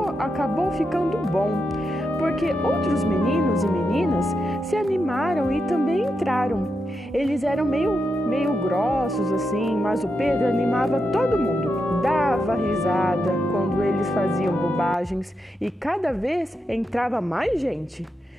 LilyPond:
<<
  \new Staff \with { instrumentName = "Cornet" } { \time 6/8 \key c \minor \tempo 4. = 49 g'4 f'8 g'4 ees''8 | d''4 c''8 bes'8 aes'8 r8 | g'2~ g'8 r8 | ees''4 d''4 c''8 bes'8 |
f''4 e''4 des''8 c''8 | d''4 c''8 g'4 b'8 | }
  \new Staff \with { instrumentName = "Euphonium" } { \time 6/8 \key c \minor ees'4. ees'4. | d'4. d'4 r8 | b2~ b16 r8. | ees'2. |
g'2. | f'4. d'4 r8 | }
  \new Staff \with { instrumentName = "French horn section" } { \time 6/8 \key c \minor c'4. c'4. | c'2. | b4. d'8 c'8 b8 | ees'2. |
d'4. c'4. | c'4. b4. | }
  \new Staff \with { instrumentName = "Trombone" } { \clef bass \time 6/8 \key c \minor g4. g4. | aes2~ aes8 r8 | g2~ g8 r8 | g2. |
f4. g4. | f4. f4. | }
  \new Staff \with { instrumentName = "Tuba" } { \clef bass \time 6/8 \key c \minor ees,2. | f,2~ f,8 r8 | g,2~ g,8 r8 | c,2. |
b,,4. bes,,4. | aes,,4. g,,4. | }
>>